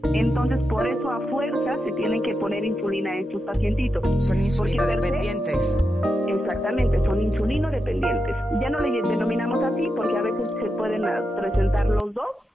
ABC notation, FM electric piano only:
X:1
M:4/4
L:1/16
Q:1/4=60
K:Cm
V:1 name="FM electric piano"
[EB]3 [Fd]3 [Ec]2 [EB]6 z2 | [EB]3 [Fd]3 [Ec]2 [Ge]6 z2 | [Bf]3 [Fd] [DB]2 [Ec]2 [Fd]4 [Bf]3 z |]
V:2 name="FM electric piano"
[E,B,D]16 | [G,B,E]6 z2 [G,B,E]2 z6 | z4 [F,B,D]2 z8 z2 |]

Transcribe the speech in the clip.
Entonces, por eso a fuerza se tienen que poner insulina en sus pacientitos. Son Porque insulino per se- dependientes. Exactamente, son insulino dependientes. Ya no le denominamos así porque a veces se pueden ah, presentar los dos,